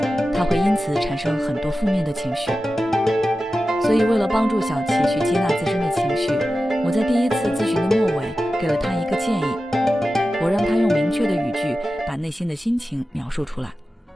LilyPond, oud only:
\new Staff \with { instrumentName = "Oud" } { \time 2/4 \key d \minor \tempo 4 = 99 c'16 d'16 f'16 g'8. f'8 | d'4. r8 | c'16 cis'16 e'16 g'16 a'16 g'8 f'16~ | f'16 d'16 c'4 r8 |
c'16 d'16 f'16 g'16 a'16 g'8 f'16~ | f'16 d'16 c'4 r8 | c'16 cis'16 e'16 g'16 a'16 g'8 f'16~ | f'16 d'16 c'4 r8 |
c'16 d'16 f'16 g'8. f'8 | d'4. r8 | }